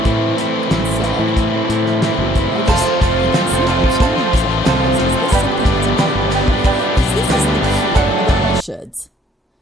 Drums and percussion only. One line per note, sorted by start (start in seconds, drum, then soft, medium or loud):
0.05 kick loud
0.05 closed hi-hat medium
0.38 closed hi-hat medium
0.71 snare loud
0.71 closed hi-hat medium
1.04 closed hi-hat medium
1.37 kick loud
1.37 closed hi-hat medium
1.70 closed hi-hat medium
1.86 snare soft
2.02 snare loud
2.02 closed hi-hat medium
2.35 kick medium
2.35 closed hi-hat medium
2.67 kick loud
2.67 crash loud
2.67 shaker loud
2.85 shaker soft
3.02 kick medium
3.02 ride medium
3.02 shaker medium
3.34 snare loud
3.34 ride medium
3.34 shaker loud
3.67 ride medium
3.67 shaker medium
3.84 kick medium
3.84 shaker soft
4.00 kick loud
4.00 ride medium
4.00 shaker loud
4.17 snare soft
4.33 kick medium
4.33 ride medium
4.33 shaker medium
4.49 shaker soft
4.66 snare loud
4.66 ride loud
4.66 shaker loud
4.84 shaker soft
4.99 ride medium
4.99 shaker medium
5.16 shaker soft
5.32 kick loud
5.32 ride medium
5.32 shaker loud
5.50 shaker soft
5.65 kick medium
5.65 ride medium
5.65 shaker medium
5.98 snare loud
5.98 ride medium
5.98 shaker loud
6.31 ride medium
6.31 shaker medium
6.47 kick medium
6.47 shaker soft
6.64 kick loud
6.64 ride loud
6.64 shaker medium
6.97 kick medium
6.97 ride medium
6.97 shaker medium
7.14 shaker soft
7.30 snare loud
7.30 ride loud
7.30 shaker medium
7.46 shaker soft
7.63 ride medium
7.63 shaker medium
7.79 shaker soft
7.95 kick loud
7.95 ride loud
7.95 shaker medium
8.28 kick medium
8.28 ride medium
8.28 shaker medium